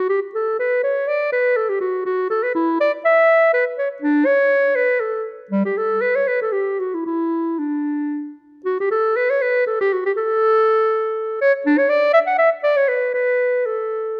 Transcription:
0.09 0.20 G4 medium
0.35 0.58 A4 medium
0.59 0.83 B4 medium
0.83 1.09 C#5 medium
1.08 1.32 D5 medium
1.32 1.58 B4 medium
1.56 1.71 A4 medium
1.69 1.80 G4 medium
1.81 2.04 F#4 medium
2.05 2.29 F#4 medium
2.30 2.45 A4 medium
2.43 2.54 B4 medium
2.55 2.80 E4 medium
2.81 2.92 D5 medium
3.05 3.53 E5 medium
3.53 3.64 B4 medium
3.78 3.89 C#5 medium
4.02 4.27 D4 medium
4.26 4.77 C#5 medium
4.75 5.02 B4 medium
5.00 5.25 A4 medium
5.51 5.64 G3 medium
5.65 5.79 G4 medium
5.77 6.03 A4 medium
6.01 6.17 B4 medium
6.16 6.29 C#5 medium
6.28 6.40 B4 medium
6.41 6.54 A4 medium
6.52 6.81 G4 medium
6.80 6.96 F#4 medium
6.94 7.05 E4 medium
7.06 7.60 E4 medium
7.59 8.39 D4 medium
8.65 8.77 F#4 medium
8.80 8.90 G4 medium
8.91 9.18 A4 medium
9.16 9.32 B4 medium
9.30 9.43 C#5 medium
9.42 9.66 B4 medium
9.67 9.79 A4 medium
9.81 9.95 G4 medium
9.93 10.05 F#4 medium
10.06 10.11 G4 medium
10.17 11.38 A4 medium
11.41 11.52 C#5 medium
11.66 11.79 D4 medium
11.78 11.91 C#5 medium
11.89 12.13 D5 medium
12.14 12.19 E5 medium
12.27 12.38 F#5 medium
12.38 12.49 E5 medium
12.64 12.78 D5 medium
12.77 12.90 C#5 medium
12.88 13.13 B4 medium
13.14 13.68 B4 medium
13.66 14.20 A4 medium

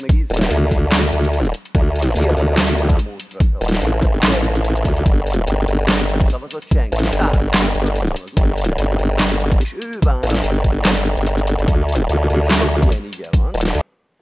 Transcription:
0.09 kick loud
0.09 closed hi-hat medium
0.30 0.49 D#1 medium
0.30 closed hi-hat medium
0.34 closed hi-hat medium
0.37 closed hi-hat medium
0.41 snare soft
0.41 shaker medium
0.51 1.11 D2 loud
0.51 closed hi-hat medium
0.71 kick medium
0.71 closed hi-hat medium
0.92 snare loud
0.92 clap medium
0.92 closed hi-hat medium
1.13 1.53 D2 loud
1.13 closed hi-hat medium
1.24 shaker medium
1.33 closed hi-hat medium
1.45 shaker medium
1.54 open hi-hat medium
1.65 closed hi-hat soft
1.75 2.15 D2 loud
1.75 kick loud
1.75 closed hi-hat medium
1.95 closed hi-hat medium
1.99 closed hi-hat medium
2.02 closed hi-hat medium
2.16 2.35 D2 loud
2.16 closed hi-hat medium
2.37 2.97 D2 medium
2.37 closed hi-hat medium
2.58 snare loud
2.58 clap medium
2.58 closed hi-hat medium
2.78 closed hi-hat medium
2.78 shaker medium
2.90 kick loud
2.90 shaker medium
2.99 closed hi-hat medium
3.20 open hi-hat medium
3.31 closed hi-hat soft
3.40 kick loud
3.40 closed hi-hat medium
3.61 3.80 D#1 medium
3.61 closed hi-hat soft
3.65 closed hi-hat medium
3.68 closed hi-hat medium
3.72 snare soft
3.72 shaker medium
3.82 4.22 A1 loud
3.82 closed hi-hat medium
4.02 kick medium
4.02 closed hi-hat medium
4.23 4.84 A1 loud
4.23 snare loud
4.23 clap medium
4.23 closed hi-hat medium
4.44 closed hi-hat soft
4.55 shaker medium
4.64 closed hi-hat medium
4.76 shaker medium
4.85 5.04 D2 loud
4.85 kick medium
4.85 open hi-hat medium
4.96 closed hi-hat soft
5.06 5.46 G1 loud
5.06 kick loud
5.06 closed hi-hat medium
5.27 closed hi-hat medium
5.30 closed hi-hat medium
5.33 closed hi-hat medium
5.47 5.66 G1 loud
5.47 closed hi-hat medium
5.68 6.28 G1 loud
5.68 closed hi-hat medium
5.89 snare loud
5.89 clap medium
5.89 closed hi-hat medium
6.09 closed hi-hat medium
6.09 shaker medium
6.21 kick loud
6.21 shaker medium
6.30 closed hi-hat medium
6.51 open hi-hat medium
6.62 closed hi-hat soft
6.71 kick loud
6.71 closed hi-hat medium
6.92 7.11 A1 loud
6.92 closed hi-hat medium
6.96 closed hi-hat medium
6.99 closed hi-hat medium
7.03 snare soft
7.03 shaker medium
7.13 7.73 G1 loud
7.13 closed hi-hat medium
7.33 kick medium
7.33 closed hi-hat medium
7.54 snare loud
7.54 clap medium
7.54 closed hi-hat medium
7.75 8.15 G1 medium
7.75 closed hi-hat medium
7.86 shaker medium
7.96 closed hi-hat medium
8.07 shaker medium
8.16 open hi-hat loud
8.28 closed hi-hat soft
8.37 8.77 G1 loud
8.37 kick loud
8.37 closed hi-hat medium
8.58 closed hi-hat medium
8.61 closed hi-hat medium
8.65 closed hi-hat medium
8.78 8.97 G1 loud
8.78 closed hi-hat medium
8.99 9.60 G1 loud
8.99 closed hi-hat medium
9.20 snare loud
9.20 clap medium
9.20 closed hi-hat medium
9.40 closed hi-hat medium
9.40 shaker medium
9.52 kick loud
9.52 shaker medium
9.61 closed hi-hat medium
9.82 open hi-hat loud
9.93 closed hi-hat soft
10.02 kick loud
10.02 closed hi-hat medium
10.23 10.42 A1 loud
10.23 closed hi-hat medium
10.27 closed hi-hat medium
10.30 closed hi-hat medium
10.34 snare soft
10.34 shaker medium
10.44 10.84 G1 loud
10.44 closed hi-hat medium
10.64 kick medium
10.64 closed hi-hat medium
10.85 11.15 G1 loud
10.85 snare loud
10.85 clap medium
10.85 closed hi-hat medium
11.06 closed hi-hat medium
11.17 11.57 G1 loud
11.17 shaker medium
11.27 closed hi-hat medium
11.38 shaker medium
11.47 open hi-hat loud
11.59 11.66 G1 loud
11.59 closed hi-hat soft
11.68 12.08 D2 loud
11.68 kick loud
11.68 closed hi-hat medium
11.89 closed hi-hat medium
11.92 closed hi-hat medium
11.96 closed hi-hat medium
12.09 12.28 D2 loud
12.09 closed hi-hat medium
12.30 12.90 D2 medium
12.30 closed hi-hat medium
12.51 snare loud
12.51 clap medium
12.51 closed hi-hat medium
12.71 closed hi-hat medium
12.71 shaker medium
12.83 kick loud
12.83 shaker medium
12.92 closed hi-hat medium
13.13 open hi-hat loud
13.24 closed hi-hat soft
13.33 kick loud
13.33 closed hi-hat medium
13.54 13.73 D#1 loud
13.54 closed hi-hat medium
13.58 closed hi-hat medium
13.61 closed hi-hat medium
13.65 snare soft
13.65 shaker medium
13.75 13.81 D2 loud
13.75 closed hi-hat medium

